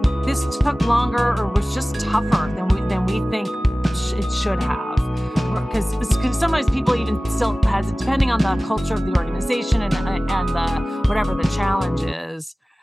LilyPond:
<<
  \new Staff \with { instrumentName = "Glockenspiel" } { \time 4/4 \key e \major \tempo 4 = 79 dis'''4 cis'''4. gis'''4 dis'''8~ | dis'''8 dis'''8 fis'''8 dis'''4 cis'''4. | dis'''4 cis'''4. gis'''4 e'''8~ | e'''8 e'''8 fis'''8 dis'''4 cis'''4. | }
  \new Staff \with { instrumentName = "Synth keys" } { \time 4/4 \key e \major <gis cis' e' b'>2.~ <gis cis' e' b'>8 <a dis' fis' b'>8~ | <a dis' fis' b'>2.~ <a dis' fis' b'>8 r8 | <a e' fis' cis''>1 | <b e' gis' cis''>1 | }
  \new Staff \with { instrumentName = "Clean electric guitar" } { \time 4/4 \key e \major <cis gis b e' b'>4. <b e' b'>8 <gis b e' b'>4 <gis b e' b'>8 <b, dis fis b dis' a'>8~ | <b, dis fis b dis' a'>2 <fis b dis' a'>4 <fis b dis' a'>4 | <a, fis cis' e'>4. <fis cis' e'>8 <a, fis cis' e'>4 <a, fis cis' e'>4 | <e gis cis' gis' b'>4. <cis' gis' b'>8 <gis cis' gis' b'>4 <gis cis' gis' b'>4 | }
  \new Staff \with { instrumentName = "Analog synth bass" } { \clef bass \time 4/4 \key e \major cis,8. cis,16 b,,8 b,,8 cis,8 gis,,4 b,,8~ | b,,8 r16 b,,4. r16 b,,8 b,,8 gis,,8 | a,,8. cis,16 cis,8 a,,8 a,,8 b,,4 fis,,8 | e,,8 r16 e,,4. r16 e,,8 gis,,8 b,,8 | }
  \new DrumStaff \with { instrumentName = "Drums" } \drummode { \time 4/4 <hh bd>16 hh16 hh16 <hh bd>16 <hh sn>16 hh16 hh16 hh16 <hh bd>8 hh16 hh16 <hh sn>8 <hh bd>16 hh16 | hh8 hh16 <hh bd>16 <hh sn>16 hh16 hh16 hh16 hh8 <hh bd>16 hh16 <hh sn>16 hh16 hh16 hh16 | <hh bd>8 hh16 <hh bd>16 <hh sn>16 hh16 hh16 hh16 <hh bd>16 hh16 hh16 <hh bd>16 <hh sn>16 <hh sn>16 hh16 hh16 | <hh bd>8 hh16 <hh bd>16 <hh sn>8 hh16 hh16 hh8 <hh bd>16 hh16 <hh sn>16 hh16 hh16 hh16 | }
>>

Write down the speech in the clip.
this took longer or was just tougher than we than we think it should have because because sometimes people even still has it depending on the culture of the organization and uh, and the whatever the challenge is